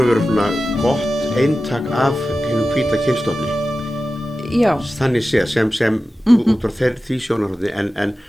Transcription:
Already playing: A3
0.00 B4 B5
0.09 A3 C#4 E4
0.18 A2 E3 A3 C#4 E4 C#5 C#6
0.29 F#6
0.35 E3 A3 C#4 E5 E6 F#6
0.39 E4
0.46 A3 C#4 E4
0.55 E5
0.64 A3 C#4 E4
0.73 D2 A2 D3 A3 D4 F#4 D5 D6
0.77 D5
0.92 D3 A3 D4 F#4
1.01 D3 A3 D4 F#4
1.20 D3 A3 D4 F#4
1.29 D2 A2 D3 A3 D4 F#4
1.47 D3 A3 D4 F#4
1.57 D3 A3 D4 F#4
1.76 D3 A3 D4 F#4
1.83 D2 A2 D3 D5 E6
1.88 A3 D4 F#4 D6

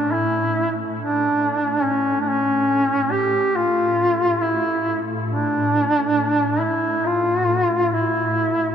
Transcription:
Already playing: A2 D4
0.12 E4
0.98 D4
1.83 C#4
2.21 D4
2.29 C#4
3.11 G4
3.56 F4
4.40 E4
5.29 D4
6.60 E4
7.05 F4
7.93 E4

